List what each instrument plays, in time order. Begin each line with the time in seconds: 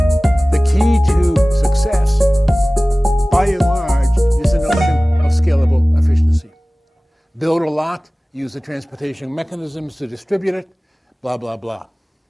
Already playing: sub bass D#2, ukulele A#4 D#5 F#5
0.10 shaker
0.24 sub bass C#2, ukulele F5, kick, shaker
0.38 shaker
0.52 ukulele G#4, shaker
0.67 shaker
0.80 ukulele G#5, shaker
0.94 shaker
1.08 ukulele G#4, kick, shaker
1.23 shaker
1.36 sub bass G#1, ukulele C#5, kick, shaker
1.51 shaker
1.64 ukulele G#5, shaker
1.78 shaker
1.92 sub bass G#1, ukulele G#4, shaker
2.06 shaker
2.20 ukulele C#5, shaker
2.34 shaker
2.48 sub bass F1, ukulele F5, kick, shaker
2.51 shaker
2.53 shaker
2.56 shaker
2.58 shaker
2.60 shaker
2.64 shaker
2.76 ukulele G#4, shaker
2.91 shaker
3.05 ukulele G#5, shaker
3.19 shaker
3.32 sub bass G#1, ukulele G#4, kick, shaker
3.46 shaker
3.60 ukulele F5, kick, shaker
3.75 shaker
3.88 sub bass A#1, ukulele A#5, shaker
4.03 shaker
4.17 ukulele A#4, shaker
4.31 shaker
4.44 sub bass F1, ukulele D5, kick, shaker
4.59 shaker
4.61 shaker
4.64 shaker
4.66 shaker
4.68 ukulele F5, shaker
4.71 sub bass D#2, ukulele A#4, snare, floor tom, open hi-hat, shaker
4.77 ukulele D#5 F#5